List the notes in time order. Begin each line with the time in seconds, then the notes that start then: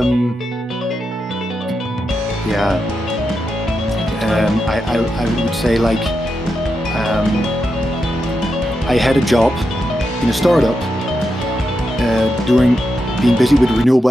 Already playing: B2 A4
0.02 B1 C#5
0.11 B2 B4
0.41 A4
0.52 B3
0.70 F#3 B4
0.81 C#5
0.91 D#4 G#4
1.00 A4
1.11 A4
1.20 G#4
1.29 F#2 B4
1.41 A4
1.50 B3 B4
1.61 C#5
1.69 B2, high tom
1.80 B4
1.85 mid tom
1.98 floor tom
2.09 A1 A2 E3 A3 C#4 E4 G#4 C#5, kick, crash
2.29 A1 A3 C#4 E4 A4, snare, ride
2.48 A1 C#4 G#4, snare, ride
2.59 D#5
2.68 A2 E3 A3 C#4 E4, kick, snare, ride
2.79 C#5
2.88 E2 A2 E3 A3 C#4 E4 G#4 B4, ride
3.08 C#4 E4 C#5, snare, ride
3.12 A3
3.18 C#2 D#5
3.28 E3 A3 C#4 E4, snare, ride
3.37 E2 B4
3.47 A1 A3 C#4 E4 G#4 C#5, ride
3.67 E2 A2 E3 A3 C#4 E4 E5, kick, snare, ride
3.78 F#4 C#5
3.88 A1 A3 C#4 E4, kick, ride
3.98 E5
4.07 A1 A2 E3 A3 C#4 E4 G#4 B4, kick, ride
4.27 C#2 A3 C#4 E4 C#5, snare, ride
4.47 A1 C#4 B4, snare, ride
4.57 C#5
4.67 E2 E3 A3 C#4 E4, kick, snare, ride
4.77 A4
4.87 A1 A2 E3 A3 C#4 E4 G#4 C#5, kick, snare, ride
5.06 A3 C#4 E4 A4, kick, ride
5.16 G#1 G#4
5.26 E3 A3 C#4 E4, snare, ride
5.38 C#5
5.46 F#2 A3 C#4 E4 G#4 B4, ride
5.57 G#1
5.66 F#1 A2 E3 A3 C#4 E4 G#4, kick, ride
5.76 F#4 A4
5.86 A3 C#4 E4, kick, snare, ride
5.96 C#5
6.05 E1 E2 E3 G#3 B3 E4 G#4 D#5, kick, ride
6.25 E1 B3 E4 B4, ride
6.29 G#3
6.45 E1 G#4, snare, ride
6.55 D#5
6.65 E2 E3 G#3 B3 E4, kick, ride
6.75 C#5
6.84 B1 E3 G#3 B3 E4 G#4 B4, ride
7.04 G#3 B3 E4 C#5, ride
7.14 G#1 D#5
7.24 B2 E3 G#3 B3 E4, snare, ride
7.33 B1 B4
7.44 E1 G#3 B3 E4 G#4 C#5, ride
7.63 B1 E2 E3 G#3 B3 E4 G#4 E5, kick, ride
7.73 C#5
7.82 E1 G#3 B3 E4, kick, snare, ride
7.93 E5
8.02 E1 E2 E3 G#3 B3 E4 G#4 B4, kick, ride
8.22 G#1 G#3 B3 E4 C#5, snare, ride
8.42 E1 B4, snare, ride
8.53 C#5
8.62 B1 E3 G#3 B3 E4, kick, ride
8.73 B4
8.81 E1 E3 G#3 B3 E4 G#4 D#5, kick, ride
9.01 G#3 B3 E4 B4, kick, ride
9.11 D#2 G#4
9.20 B2 E3 G#3 B3 E4, snare, ride
9.30 C#5
9.40 C#2 G#3 B3 E4 G#4 B4, ride
9.53 D#2
9.60 F#2 G#2 E3 G#3 B3 E4 G#4, kick, ride
9.71 B4
9.80 A2 G#3 B3 E4, kick, ride
9.90 D#5
9.99 B1 B2 D#3 F#3 B3 D#4 A4 B4, kick, crash
10.19 B1 F#3 B3 D#4 A4, ride
10.39 B1 D#4 G#4, snare, ride
10.49 D#5
10.59 B2 F#3 B3 D#4 A4, kick, snare, ride
10.69 C#5
10.79 F#2 B2 D#3 F#3 B3 D#4 A4 B4, snare, ride
10.99 F#3 B3 D#4 A4 C#5, ride
11.08 D#2 D#5
11.18 F#2 F#3 B3 D#4 A4, ride
11.22 snare
11.29 F#2 B4
11.38 B1 F#3 B3 D#4 A4 C#5, ride
11.58 F#2 B2 D#3 F#3 B3 D#4 A4 D#5, kick, snare, ride
11.68 B4
11.78 B1 F#3 B3 D#4 A4, kick, ride
11.88 D#5
11.97 B1 B2 D#3 F#3 B3 D#4 A4 B4, kick, ride
12.17 D#2 F#3 B3 D#4 A4 C#5, snare, ride
12.38 B1 D#4 B4, snare, ride
12.48 C#5
12.57 F#2 F#3 B3 D#4 A4, kick, ride
12.68 A4
12.77 B1 B2 D#3 F#3 B3 D#4 A4 C#5, kick, snare, ride
12.97 F#3 B3 D#4 A4 B4, kick, ride
13.08 A1 A4
13.15 F#2 F#3 B3 D#4 A4, snare, ride
13.27 C#5
13.36 G#2 F#3 B3 D#4 A4 B4, snare, ride
13.47 A1
13.55 B1 B2 D#3 F#3 B3 D#4 G#4 A4, kick, ride
13.67 A4
13.75 F#3 B3 D#4 A4, kick, snare, ride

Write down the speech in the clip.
Um, yeah, Take your time. Um, I, I, I would say like um, I had a job in a startup uh, doing being busy with renewable